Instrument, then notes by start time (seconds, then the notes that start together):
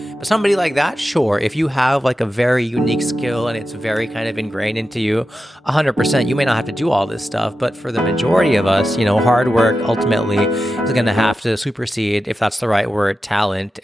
felt piano
Already playing: D3 A3 F#4 F#5
2.76 D3 F#3 A3
5.97 D3 F#3 A3
7.97 E2 E3 G#3 B3 E4 B4
8.36 G#3 B3 E4 D5
8.77 G#3 B3 E4 C#5
9.17 G#3 B3 E4 B4
9.57 G#3 B3 E4 B4
9.97 G#3 B3 E4 G#4
10.36 G#3 B3 E4 B4
10.77 G#3 B3 E4 B4
11.16 A1 A2 A3 C#4 E4 C#5